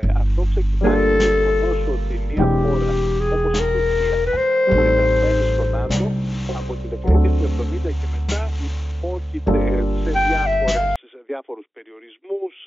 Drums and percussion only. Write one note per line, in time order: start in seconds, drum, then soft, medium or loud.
0.03 brush sweep soft
1.20 brush sweep soft
1.20 snare soft
1.20 hi-hat pedal soft
2.38 brush sweep soft
3.54 brush sweep soft
3.54 snare soft
3.54 hi-hat pedal soft
4.72 brush sweep soft
5.90 brush sweep soft
5.90 snare soft
5.90 hi-hat pedal medium
7.08 brush sweep soft
8.28 brush sweep soft
8.28 snare soft
8.28 hi-hat pedal soft
9.50 brush sweep soft
10.68 brush sweep soft
10.68 snare soft
10.68 hi-hat pedal soft